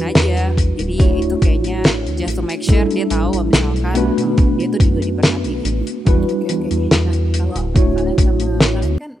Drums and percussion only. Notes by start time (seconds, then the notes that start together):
0.15 snare, closed hi-hat
0.37 closed hi-hat
0.57 kick, closed hi-hat
0.79 closed hi-hat
1.00 kick, closed hi-hat
1.22 closed hi-hat
1.42 kick, closed hi-hat
1.64 closed hi-hat
1.84 snare, closed hi-hat
2.07 closed hi-hat
2.28 closed hi-hat
2.49 closed hi-hat
2.69 kick, closed hi-hat
2.91 closed hi-hat
3.10 closed hi-hat
3.33 closed hi-hat
3.53 snare, closed hi-hat
3.76 closed hi-hat
3.95 closed hi-hat
4.18 closed hi-hat
4.38 kick, closed hi-hat
4.60 closed hi-hat
4.80 kick, closed hi-hat
5.02 closed hi-hat
5.23 snare, closed hi-hat
5.44 closed hi-hat
5.65 closed hi-hat
5.87 closed hi-hat
6.06 kick, closed hi-hat
6.29 closed hi-hat
6.49 closed hi-hat
6.71 closed hi-hat
6.91 snare, closed hi-hat
7.13 closed hi-hat
7.34 closed hi-hat
7.56 closed hi-hat
7.76 kick, closed hi-hat
7.98 closed hi-hat
8.18 kick, closed hi-hat
8.40 closed hi-hat
8.60 snare, closed hi-hat
8.82 closed hi-hat